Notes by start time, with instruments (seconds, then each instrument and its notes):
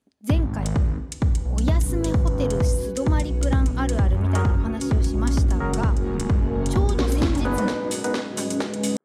0.30 detuned saw bass G#1, ambient pad C#4, kick
0.43 detuned saw bass G#1
0.50 ambient pad F#4
0.66 closed hi-hat
0.70 ambient pad B4
0.76 detuned saw bass G#1, kick
1.12 closed hi-hat
1.22 kick
1.35 closed hi-hat
1.45 detuned saw bass B1
1.58 closed hi-hat
1.68 kick
1.81 closed hi-hat
1.91 detuned saw bass G#1
2.04 closed hi-hat
2.14 detuned saw bass G#1, kick
2.27 closed hi-hat
2.50 closed hi-hat
2.60 kick
2.97 closed hi-hat
3.06 detuned saw bass G#1, kick
3.20 closed hi-hat
3.30 detuned saw bass B1
3.43 closed hi-hat
3.53 kick
3.66 closed hi-hat
3.76 detuned saw bass B1
3.89 closed hi-hat
3.99 analog synth pad G#3 A#3 F#4, kick, riser
4.12 detuned saw bass F#2
4.35 synth stab C#4 F#4 G#4 A#4, closed hi-hat
4.45 detuned saw bass F#1, ambient pad A#4, kick
4.81 closed hi-hat
4.91 kick
5.04 closed hi-hat
5.14 detuned saw bass A#1
5.27 closed hi-hat
5.37 kick
5.50 closed hi-hat
5.60 detuned saw bass F#1, synth stab C#4 F#4 G#4 A#4
5.74 closed hi-hat
5.83 detuned saw bass F#1, kick
5.97 closed hi-hat
6.20 closed hi-hat
6.30 detuned saw bass F#1, kick
6.53 detuned saw bass F#1
6.66 closed hi-hat
6.76 kick
6.89 closed hi-hat
6.99 detuned saw bass A#1, snare
7.12 closed hi-hat
7.22 kick, snare
7.35 closed hi-hat, mid tom
7.45 detuned saw bass F#1, synth stab B3 D#4 G#4 B4
7.58 closed hi-hat, mid tom
7.68 ambient pad G#3, analog synth pad G#3 G#4 B4 D#5, kick, snare, riser, cabasa
7.91 open hi-hat, cabasa
7.97 ambient pad B4
8.04 synth stab B3 D#4 G#4 B4, closed hi-hat, cabasa
8.14 kick, snare, cabasa
8.37 open hi-hat, cabasa
8.50 closed hi-hat, cabasa
8.60 kick, snare, cabasa
8.74 closed hi-hat
8.83 open hi-hat, cabasa